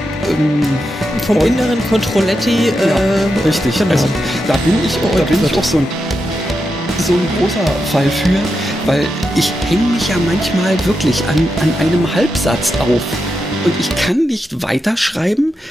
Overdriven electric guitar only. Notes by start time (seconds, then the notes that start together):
4.53 E3 G3 B3 E4
4.92 E3 G3 B3 E4
5.31 E3 G3 B3 E4
5.71 muted overdriven electric guitar stroke
5.91 G3 B3 E4
6.30 G3 B3 E4
6.50 E3 G3 B3 E4
6.69 G3 B3 E4
6.89 E3 G3 B3 E4
7.09 G3 B3 E4
7.28 E3 G3 B3 E4
7.48 G3 B3 E4
7.67 D3 F#3 A3 D4
8.06 D3 F#3 A3 D4
8.45 D3 F#3 A3 D4
8.84 muted overdriven electric guitar stroke
9.03 F#3 A3 D4
9.42 F#3 A3 D4
9.62 D3 F#3 A3 D4
9.81 F#3 A3 D4
10.00 D3 F#3 A3 D4
10.20 F#3 A3 D4
10.39 D3 F#3 A3 D4
10.59 F#3 A3 D4
10.78 G2 D3 G3 B3 D4
11.18 D3 G3 B3 D4
11.56 G2 D3 G3 B3 D4
11.96 muted overdriven electric guitar stroke
12.16 G3 B3 D4
12.54 G3 B3 D4
12.73 D3 G3 B3 D4
12.93 G3 B3 D4
13.12 G2 D3 G3 B3 D4
13.32 G3 B3 D4
13.51 D3 G3 B3 D4
13.71 G3 B3 D4
13.90 B2 F#3 B3 D4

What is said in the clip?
ähm, vom und, inneren Controlletti. Äh, ja, richtig. Genau. Also da bin ich, da bin ich auch so ein so ein großer Fall für, weil ich hänge mich ja manchmal wirklich an, an einem Halbsatz auf und ich kann nicht weiterschreiben,